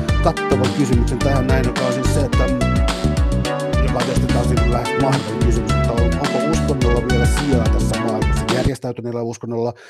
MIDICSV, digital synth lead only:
0, 0, Header, 1, 2, 480
1, 0, Start_track
1, 0, Tempo, 560748
1, 74, Time_signature, 4, 2, 24, 8
1, 7440, End_track
2, 0, Start_track
2, 0, Title_t, "Digital synth lead"
2, 0, Program_c, 0, 84
2, 74, Note_on_c, 0, 74, 111
2, 237, Note_off_c, 0, 74, 0
2, 315, Note_on_c, 0, 67, 87
2, 766, Note_off_c, 0, 67, 0
2, 1036, Note_on_c, 0, 74, 89
2, 1199, Note_off_c, 0, 74, 0
2, 1276, Note_on_c, 0, 70, 82
2, 1362, Note_off_c, 0, 70, 0
2, 1516, Note_on_c, 0, 74, 77
2, 1860, Note_off_c, 0, 74, 0
2, 1994, Note_on_c, 0, 73, 117
2, 2157, Note_off_c, 0, 73, 0
2, 2234, Note_on_c, 0, 76, 83
2, 2685, Note_off_c, 0, 76, 0
2, 3194, Note_on_c, 0, 74, 76
2, 3280, Note_off_c, 0, 74, 0
2, 3912, Note_on_c, 0, 76, 110
2, 4076, Note_off_c, 0, 76, 0
2, 4152, Note_on_c, 0, 69, 83
2, 4604, Note_off_c, 0, 69, 0
2, 4875, Note_on_c, 0, 76, 85
2, 5037, Note_off_c, 0, 76, 0
2, 5116, Note_on_c, 0, 73, 74
2, 5202, Note_off_c, 0, 73, 0
2, 5355, Note_on_c, 0, 76, 79
2, 5700, Note_off_c, 0, 76, 0
2, 5833, Note_on_c, 0, 73, 110
2, 5996, Note_off_c, 0, 73, 0
2, 6073, Note_on_c, 0, 78, 97
2, 6524, Note_off_c, 0, 78, 0
2, 7034, Note_on_c, 0, 69, 77
2, 7120, Note_off_c, 0, 69, 0
2, 7440, End_track
0, 0, End_of_file